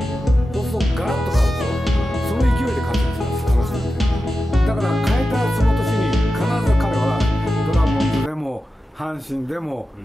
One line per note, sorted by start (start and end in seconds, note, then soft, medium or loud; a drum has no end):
0.00 0.23 F#1 medium
0.00 1.64 E3 medium
0.00 0.27 A3 medium
0.00 0.33 C#4 medium
0.00 0.33 A4 medium
0.00 open hi-hat medium
0.27 0.49 E1 loud
0.27 0.53 B3 medium
0.27 kick loud
0.27 closed hi-hat medium
0.54 0.76 E1 medium
0.54 1.33 B3 medium
0.54 open hi-hat medium
0.80 1.02 E1 loud
0.80 1.60 E4 medium
0.80 kick loud
0.80 snare loud
0.80 closed hi-hat medium
1.07 1.29 E1 medium
1.07 1.86 G#4 medium
1.07 1.36 B4 loud
1.07 open hi-hat medium
1.34 1.56 E1 loud
1.34 2.39 B3 medium
1.34 1.63 D#5 loud
1.34 kick loud
1.34 closed hi-hat medium
1.60 1.83 E1 medium
1.60 2.13 E4 medium
1.60 2.41 C#5 loud
1.60 open hi-hat medium
1.87 2.09 E1 medium
1.87 3.19 G#4 medium
1.87 kick loud
1.87 snare loud
1.87 closed hi-hat medium
2.14 2.36 E1 medium
2.14 2.93 E4 medium
2.14 open hi-hat medium
2.40 2.63 E1 loud
2.40 2.66 B3 medium
2.40 2.66 B4 loud
2.40 kick loud
2.40 closed hi-hat medium
2.67 2.89 E1 medium
2.67 3.46 B3 medium
2.67 3.17 B4 medium
2.67 open hi-hat medium
2.94 3.16 E1 loud
2.94 3.74 E4 medium
2.94 kick loud
2.94 snare loud
2.94 closed hi-hat medium
3.20 3.42 E1 medium
3.20 3.99 G#4 medium
3.20 open hi-hat medium
3.47 3.69 E1 loud
3.47 4.53 B3 medium
3.47 kick loud
3.47 closed hi-hat medium
3.74 3.96 E1 medium
3.74 4.26 E4 medium
3.74 open hi-hat medium
4.00 4.22 E1 medium
4.00 4.59 G#4 medium
4.00 kick loud
4.00 snare loud
4.00 closed hi-hat medium
4.27 4.49 E1 loud
4.27 5.06 E4 medium
4.27 open hi-hat medium
4.53 4.76 A1 loud
4.53 4.80 C#4 medium
4.53 4.65 F#4 loud
4.53 kick loud
4.53 closed hi-hat medium
4.80 5.02 A1 medium
4.80 5.59 C#4 medium
4.80 5.30 G#4 loud
4.80 open hi-hat medium
5.06 5.29 A1 loud
5.06 5.86 E4 medium
5.06 kick loud
5.06 snare loud
5.06 closed hi-hat medium
5.33 5.56 A1 medium
5.33 6.12 A4 medium
5.33 5.62 B4 loud
5.33 open hi-hat medium
5.59 5.82 A1 loud
5.59 6.66 C#4 medium
5.59 6.42 A4 loud
5.59 kick loud
5.59 closed hi-hat medium
5.86 6.09 A1 medium
5.86 6.40 E4 medium
5.86 open hi-hat medium
6.13 6.36 A1 medium
6.13 7.46 A4 medium
6.13 kick loud
6.13 snare loud
6.13 closed hi-hat medium
6.40 6.62 A1 medium
6.40 7.20 E4 medium
6.40 6.68 B4 medium
6.40 open hi-hat medium
6.66 6.89 A1 loud
6.66 6.93 C#4 medium
6.66 7.49 A4 loud
6.66 kick loud
6.66 closed hi-hat medium
6.93 7.16 A1 medium
6.93 7.73 C#4 medium
6.93 open hi-hat medium
7.20 7.42 A1 loud
7.20 8.00 E4 medium
7.20 kick loud
7.20 snare loud
7.20 closed hi-hat medium
7.47 7.69 A1 medium
7.47 7.73 G#4 medium
7.47 8.26 A4 medium
7.47 open hi-hat medium
7.73 7.96 A1 medium
7.73 8.26 C#4 medium
7.73 8.26 A4 medium
7.73 kick loud
7.73 snare medium
7.73 closed hi-hat medium
7.87 snare soft
8.00 8.23 A1 medium
8.00 8.26 E4 medium
8.00 snare medium
8.00 open hi-hat medium
8.13 snare medium